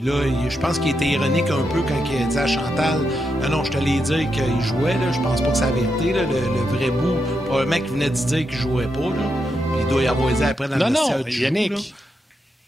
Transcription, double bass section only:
\new Staff \with { instrumentName = "Double bass section" } { \clef bass \time 4/4 \key c \major \tempo 4 = 115 c,4 e,4 g,4 d,4 | bes,,4 f,,4 c,4 f,,4 | a,,4 b,,4 c,4 a,,4 | g,,4 b,,4 g,,4 b,,4 |
c,4 d,4 e,4 c,4 | }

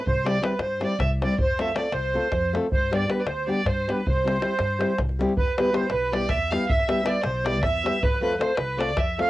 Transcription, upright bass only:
\new Staff \with { instrumentName = "Upright bass" } { \clef bass \time 7/8 \key e \phrygian \tempo 4 = 158 c,4. g,4 c,4 | f,4. c,4 f,4 | g,4. d,4 g,4 | c,4. g,4 c,4 |
e,4. b,,4 e,4 | e,4. b,,4 e,4 | f,4. c,4 f,4 | }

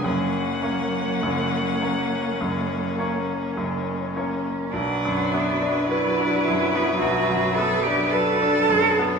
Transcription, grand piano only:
\new Staff \with { instrumentName = "Grand piano" } { \time 4/4 \key b \minor \tempo 4 = 52 <fis,, fis,>8 <ais cis' cis''>8 <fis,, fis,>8 <ais cis' cis''>8 <fis,, fis,>8 <ais cis' cis''>8 <fis,, fis,>8 <ais cis' cis''>8 | b,,16 fis,16 b16 d'16 b'16 d'16 fis,16 b16 b,,16 fis,16 b16 d'16 b'16 d'16 fis,16 b16 | }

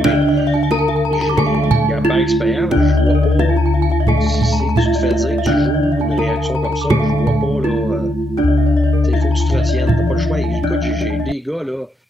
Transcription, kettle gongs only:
<<
  \new Staff \with { instrumentName = "Kettle gongs" } { \time 4/4 \tempo 4 = 85 << { r4 ees'8 r4. ees'8 r8 | r2. ees'8 r8 | r4 ees'8 r4. ees'8 r8 | r4 ees'8 r4. ees'8 r8 | } \\ { d'2. r4 | d'2. r4 | d'2. r4 | d'2. r4 | } >> }
  \new Staff \with { instrumentName = "Kettle gongs" } { \clef bass \time 4/4 << { r2 d2~ | d4 r2. | r2 d2~ | d4 r2. | } \\ { d,2 r2 | d,1~ | d,2 r2 | d,1 | } >> }
>>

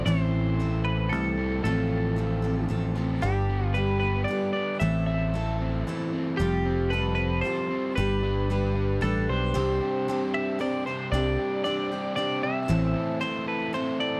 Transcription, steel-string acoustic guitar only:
\new Staff \with { instrumentName = "Steel-string acoustic guitar" } { \time 3/4 \key c \major \tempo 4 = 114 <a, e a c' e' a'>4 <a c' e' a'>4 <a c' e' a'>4 | <a, f a c' f' a'>4 <a c' f' a'>8 <a c' f' a'>8 <a c' f' a'>8 <a c' f' a'>8 | <g d' g' b'>4 <g d' g' b'>4 <g d' g' b'>4 | <a, e a c' e' a'>4 <a c' e' a'>4 <a c' e' a'>4 |
<f g c' f' a'>4 <g c' f' a'>4 <g c' f' a'>4 | <g d' g' b'>4 <g d' g' b'>4 <g d' g' b'>4 | <c' d' g' c''>4 <c' d' g' c''>4 <c' d' g' c''>8 <d' g' c''>8 | <c' d' g' c''>4 <c' d' g' c''>8 <d' g' c''>8 <c' d' g' c''>4 |
<a, e a c' e' c''>4 <a c' e' c''>4 <a c' e' c''>4 | }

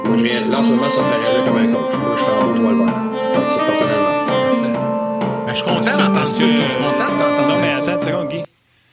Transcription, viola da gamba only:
\new Staff \with { instrumentName = "Viola da gamba" } { \time 3/4 \key c \dorian \tempo 4 = 128 bes8 a8 bes8 c'8 d'8 c'8 | bes8 c'8 d'8 c'8 bes4 | a8 c'8 d'8 ees'8 d'4 | c'8 bes8 a4. r8 |
a8 g8 a8 bes8 c'8 d'8 | d'2 r4 | }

